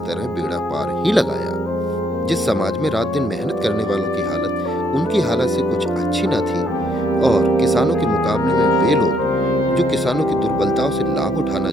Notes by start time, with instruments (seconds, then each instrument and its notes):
Already playing: tuba F2, trombone G#3, euphonium C4, french horn section F4, trumpet section G#4
0.36 trombone F3
0.79 trombone F3, french horn section G#4
1.22 trombone G3, trumpet section A#4
1.65 trombone G#3, euphonium C4, french horn section G#4, trumpet section C5
2.10 trombone A#3
2.52 euphonium G#3, trombone G#3, french horn section F4
2.94 trumpet section C#5
3.35 tuba F2, trombone G3, euphonium B3, trumpet section D5
3.80 euphonium B3
4.22 trombone F3, euphonium D4
4.65 euphonium D4, trumpet section A4
5.04 trombone A3, french horn section F4, trumpet section B4
5.45 trombone G3
5.85 trombone F3, euphonium D4, french horn section D4, trumpet section F4
6.26 trumpet section A4
6.67 tuba E2, trombone G3, euphonium A#3, french horn section C4, trumpet section G4
7.92 trumpet section G#4
8.33 trombone G3, euphonium A#3, french horn section C4, trumpet section A#4
9.17 tuba C#2, trombone G3, euphonium A#3, french horn section C4, trumpet section C5
9.62 trombone F3, euphonium G#3
10.08 tuba C2, trombone E3, euphonium G3, french horn section C4, trumpet section G4
11.04 euphonium G3